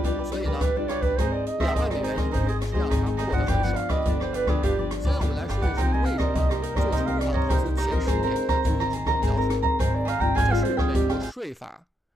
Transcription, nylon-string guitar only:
0.03 B2 G3 D4 F4
0.31 G3 D4 F4
0.61 B2
0.76 G3 D4 F4
1.19 G#2 G#3 C4 D#4
1.60 G#3 C4 D#4
1.76 D#3
1.91 G#3 C4 D#4
2.18 G#3 C4 D#4
2.33 G#2 G#3 C4 D#4
2.75 G#3 C4 D#4
2.91 D#3
3.06 G#3 C4 D#4
3.33 F3 B3 D4
3.49 G2
3.64 F3 B3 D4
4.06 D3 F3 B3 D4
4.47 F3 B3 D4
4.64 G2
4.78 F3 B3 D4
5.21 D3 F3 B3 D4
5.63 A#3 D#4 G4
5.79 C3
5.94 A#3 D#4 G4
6.36 G2 A#3 D#4 G4
6.77 A#3 D#4 G4
6.94 C3
7.07 A#3 D#4 G4
7.50 G2 A#3 D#4 G4
7.91 C4 D#4 A#4
8.07 G#3
8.23 C4 D#4 A#4
8.65 D#3 C4 D#4 A#4
9.07 C4 D#4 A#4
9.22 G#3
9.37 C4 D#4 A#4
9.80 D#3 C4 D#4 A#4
10.21 G3 C4 F4
10.36 G#2
10.51 G3 C4 F4
10.93 G#2 G3 C4 F4

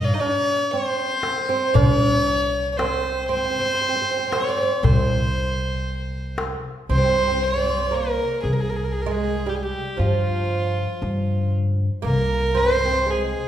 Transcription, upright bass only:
Already playing: G2
1.75 C2
4.83 C2
6.89 C2
8.44 C2
9.99 G2
11.02 G2
12.04 C2

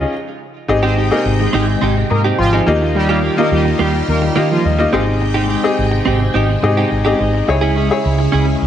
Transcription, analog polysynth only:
0.83 C4 C5
1.11 A#3 A#4
1.40 G#3 G#4
1.54 G#3 G#4
2.10 A#3 A#4
2.38 F3 F4
2.95 G3 G4
3.38 A#3 A#4
3.52 G3 G4
3.80 G3 G4
4.09 A#3 A#4
4.23 G3 G4
4.51 F3 F4

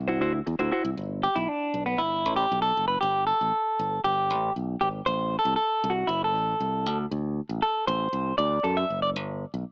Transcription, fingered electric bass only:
Already playing: C2
0.21 D2
0.47 E2
0.59 D2
0.85 C2
0.97 G1
1.36 B1
1.74 B1
1.99 G1
2.26 A1
2.52 B1
2.77 F#1
3.03 G1
3.41 A1
3.79 G1
4.04 G1
4.30 A1
4.56 B1
4.82 G#1
5.07 A1
5.45 C2
5.84 C2
6.09 F#1
6.35 A1
6.60 C2
6.86 D2
7.11 D2
7.49 A1
7.88 A1
8.13 C2
8.39 D2
8.64 F#2
8.90 F#1
9.16 G1
9.54 B1

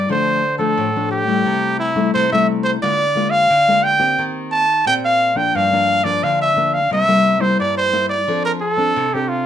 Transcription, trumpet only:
0.11 C5
0.59 A4
1.11 G4
1.80 E4
2.14 C5
2.33 E5
2.64 C5
2.83 D5
3.30 F5
3.84 G5
4.52 A5
4.87 G5
5.05 F5
5.37 G5
5.56 F5
6.04 D5
6.24 F5
6.42 E5
6.74 F5
6.93 E5
7.41 C5
7.60 D5
7.78 C5
8.09 D5
8.45 A#4
8.61 A4
9.14 G4
9.28 F4

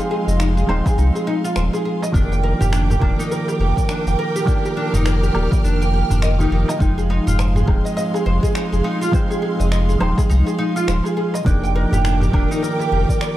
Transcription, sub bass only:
0.27 F1
0.69 D#1
0.98 C2
1.56 D#1
2.14 F1
2.61 F1
3.02 D#1
3.60 F1
4.06 F1
4.94 F1
5.35 D#1
5.64 F1
6.10 F1
6.51 F1
6.80 F1
7.27 F1
7.68 D#1
8.26 F1
8.73 F1
9.60 F1
10.01 D#1
10.30 C2
10.88 D#1
11.46 F1
11.93 F1
12.33 D#1
12.92 F1

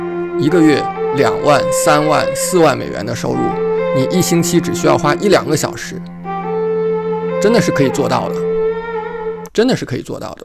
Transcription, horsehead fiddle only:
Already playing: F4
0.47 G4 A4
0.96 A4
1.39 C5
1.92 C#5
2.06 C5
2.21 C#5
2.35 C5
3.33 G4
3.51 A4
3.78 C5
4.01 A4
4.14 G4
4.35 F4
6.25 G4
6.44 A4
7.29 C5
7.77 G4
8.20 A4
8.74 A#4
8.88 A4
9.04 A#4
9.18 A4

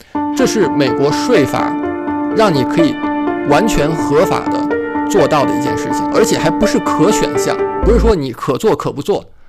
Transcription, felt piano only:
0.15 D4
0.39 F4
0.63 D4
0.87 A4
1.11 D4
1.35 D5
1.59 D4
1.83 F4
2.07 D4
2.31 A4
2.55 D4
2.79 D5
3.03 D4
3.27 F4
3.51 D4
3.75 A4
3.99 D4
4.23 A4
4.47 D4
4.71 A#4
4.95 D4
5.19 D5
5.43 D4
5.66 A4
5.90 D4
6.14 A#4
6.38 D4
6.63 D5
6.86 D4
7.11 A4
7.35 G4
7.59 G4
7.83 C4
8.07 A4

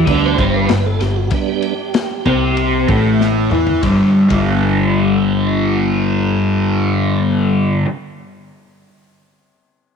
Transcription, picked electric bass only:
0.08 D2
0.39 G1
0.70 G1
1.01 G1
2.26 C2
2.89 A1
3.52 E2
3.83 G1
4.31 G1

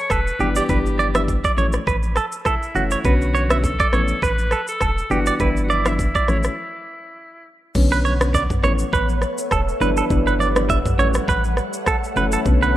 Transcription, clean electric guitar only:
0.11 A4
0.41 G4
0.56 D5
0.70 B4
0.99 D5
1.15 E5
1.45 D5
1.58 C#5
1.87 B4
2.17 A4
2.46 A4
2.75 F#4
2.92 C#5
3.05 B4
3.35 C#5
3.51 E5
3.80 D5
3.93 C#5
4.23 B4
4.52 A4
4.82 A4
5.11 G4
5.27 D5
5.40 B4
5.70 D5
5.86 E5
6.15 D5
6.29 C#5
7.92 B4
8.05 C#5
8.35 D5
8.64 C#5
8.93 B4
9.52 A4
9.81 B4
9.98 A4
10.27 B4
10.40 D5
10.70 E5
10.99 C#5
11.29 B4
11.88 A4
12.17 B4
12.33 A4
12.63 B4

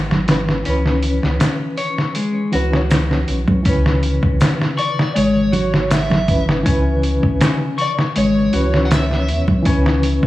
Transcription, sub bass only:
Already playing: G#1
0.67 C#2
1.24 C#2
2.53 C#2
3.28 B1
3.66 C#2
4.23 C#2
5.16 G#1
6.66 C#2
7.24 C#2
8.16 G#1
8.53 C#2
9.28 E2
9.66 C#2
10.23 C#2

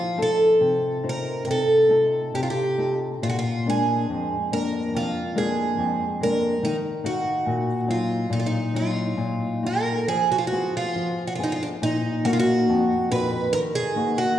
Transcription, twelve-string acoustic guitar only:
Already playing: F4
0.22 A4
1.09 A#4
1.45 A#4
1.51 A4
2.35 G4
2.43 F4
2.50 G4
3.23 F4
3.29 F#4
3.39 F4
3.70 G#4
4.53 A#4
4.97 F4
5.38 G#4
6.23 A#4
6.65 D#4
7.06 F#4
7.91 F4
8.33 D#4
8.39 F4
8.46 D#4
8.76 F4
9.66 A#4
10.08 G#4
10.32 F#4
10.38 F4
10.47 F#4
10.77 F4
11.27 F#4
11.35 F4
11.44 D#4
11.52 F4
11.63 D4
11.83 D#4
12.25 F#4
12.33 F4
12.40 F#4
13.12 B4
13.53 A#4
13.75 G#4
14.18 F#4

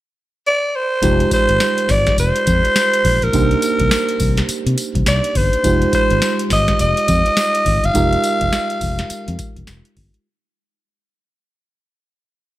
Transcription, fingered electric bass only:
1.03 F1
1.49 G#1
1.89 G#1
2.18 F1
2.47 F2
3.05 A#1
3.22 A#1
3.34 C2
3.80 C2
4.20 C2
4.49 muted fingered electric bass stroke
4.66 C3
4.95 C2
5.07 C2
5.35 G1
5.64 F1
6.11 G#1
6.51 G#1
6.80 F1
7.09 F2
7.66 G#1
7.84 G1
7.95 F1
8.41 F1
8.81 F1
9.11 muted fingered electric bass stroke
9.28 F2
9.56 F1
9.68 F1
9.97 G1

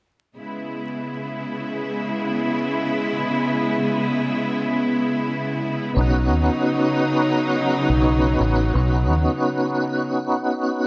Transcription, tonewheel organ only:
5.94 B3 C#4
5.98 D#4 F#4
8.73 B3 C#4
8.78 D#4 F#4

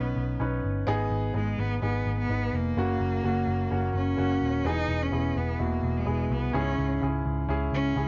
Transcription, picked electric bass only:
Already playing: B1
0.16 B1
0.40 B1
0.64 G1
0.88 G#1
1.10 G#1
1.35 G#1
1.59 G#1
1.82 G#1
2.06 G#1
2.29 G#1
2.53 F1
2.77 F#1
3.00 F#1
3.24 F#1
3.47 F#1
3.71 F#1
3.94 F#1
4.18 F#1
4.41 D#1
4.65 E1
4.89 E1
5.12 E1
5.36 E1
5.60 E1
5.83 E1
6.06 E1
6.30 C2
6.54 C#2
6.78 C#2
7.02 C#2
7.26 C#2
7.49 C#2
7.72 C#2
7.97 C#2

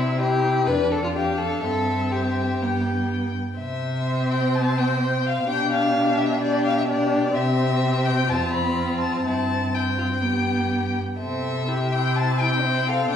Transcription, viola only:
Already playing: C4
0.19 E4
0.67 D4
1.15 D4
1.64 C4
2.61 B3
3.58 C4
5.49 D4
6.42 D4
6.88 D4
7.35 C4
8.29 C4
9.25 C4
9.73 C4
10.22 B3
11.20 C4
11.68 E4
11.91 E4
12.63 C4
13.10 D4

